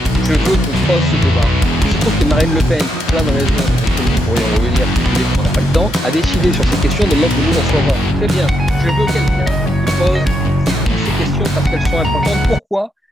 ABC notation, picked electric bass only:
X:1
M:4/4
L:1/16
Q:1/4=153
K:Elyd
V:1 name="Picked electric bass" clef=bass
B,,, B,,,2 =A,,, B,,, B,,, z B,,, E,,3 A,,,3 B,,,2 | E,,,2 C,, G,,,3 E,,, E,,, E,,,2 E,,, z4 E,, | E,,, E,,,2 C,, E,,, E,,, z E,,,2 C,, E,,,2 A,,,2 E,,,2 | F,,,2 E,,, B,,,3 F,,, F,,, F,,,2 F,,, z4 F,, |
F,,, F,,,2 E,,, F,,, F,,, z F,,, B,,,3 E,,,3 F,,,2 | F,,,2 F,,,2 F,,,2 F,,,2 C,,4 C,,4 | F,,,4 F,,,2 F,,2 F,,,4 A,,,2 =A,,,2 | F,,,2 F,,,2 F,,,2 F,,,2 C,,4 C,,4 |]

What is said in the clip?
je veux qu'on pose ce débat. Il se trouve que Marine Le Pen, pour plein de raisons sur lesquelles nous pourrions revenir si vous voulez, mais on n'a pas le temps, a décidé sur ces questions de mettre de l'eau dans son vin. Très bien. Je veux quelqu'un qui pose toutes ces questions parce qu'elles sont importantes. Pourquoi?